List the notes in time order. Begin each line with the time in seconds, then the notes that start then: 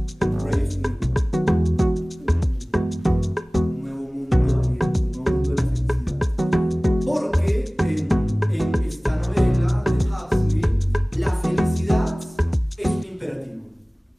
Already playing: D#3 F#3 B3 F#4
0.08 shaker
0.21 G#1 D#3 F#3 B3 F#4, cross-stick, shaker
0.39 shaker
0.52 F#1, kick, cross-stick, shaker
0.70 shaker
0.84 cross-stick, shaker
1.02 B1, shaker
1.16 kick, cross-stick, shaker
1.33 D#3 F#3 B3 F#4, shaker
1.47 E2 E3 G#3 B3 F#4, cross-stick, shaker
1.65 shaker
1.79 E3 G#3 B3 F#4, kick, shaker
1.96 shaker
2.11 shaker
2.28 E2, cross-stick, shaker
2.42 kick, shaker
2.61 shaker
2.73 F#2 E3 G#3 B3 F#4, cross-stick, shaker
2.92 shaker
3.05 F#2 E3 G#3 B3 F#4, kick, shaker
3.23 shaker
3.37 cross-stick, shaker
3.54 E2 E3 G#3 B3 F#4, shaker
4.31 B1 D#3 F#3 B3 F#4, kick, shaker
4.49 shaker
4.63 shaker
4.81 B1 D#3 F#3 B3 F#4, cross-stick, shaker
4.95 kick, shaker
5.13 shaker
5.26 C#2 D#3 F#3 B3 F#4, cross-stick, shaker
5.44 shaker
5.57 B1, kick, cross-stick, shaker
5.76 shaker
5.89 cross-stick, shaker
6.07 C#2, shaker
6.21 kick, cross-stick, shaker
6.38 D#3 F#3 B3 F#4, shaker
6.52 E2 E3 G#3 B3 F#4, cross-stick, shaker
6.71 shaker
6.84 E3 G#3 B3 F#4, kick, shaker
7.01 shaker
7.16 shaker
7.33 E2, cross-stick, shaker
7.48 kick, shaker
7.66 shaker
7.79 F#2 E3 G#3 B3 F#4, cross-stick, shaker
7.97 shaker
8.10 G#2 E3 G#3 B3 F#4, kick, cross-stick, shaker
8.28 shaker
8.42 cross-stick, shaker
8.60 F#2 E3 G#3 B3 F#4, shaker
8.74 kick, cross-stick, shaker
8.91 shaker
9.05 A#1, cross-stick, shaker
9.23 shaker
9.37 B1 D#3 F#3 B3 F#4, kick, shaker
9.54 shaker
9.68 shaker
9.86 B1 D#3 F#3 B3 F#4, cross-stick, shaker
10.00 kick, shaker
10.19 shaker
10.32 G#1 D#3 F#3 B3 F#4, cross-stick, shaker
10.50 shaker
10.63 F#1, kick, cross-stick, shaker
10.81 shaker
10.95 cross-stick, shaker
11.12 B1, shaker
11.27 kick, cross-stick, shaker
11.44 D#3 F#3 B3 F#4, shaker
11.58 E2 E3 G#3 B3 F#4, cross-stick, shaker
11.76 shaker
11.89 E3 G#3 B3 F#4, kick, shaker
12.07 shaker
12.21 shaker
12.39 E2, cross-stick, shaker
12.53 kick, shaker
12.71 shaker
12.84 F#2 E3 G#3 B3 F#4, shaker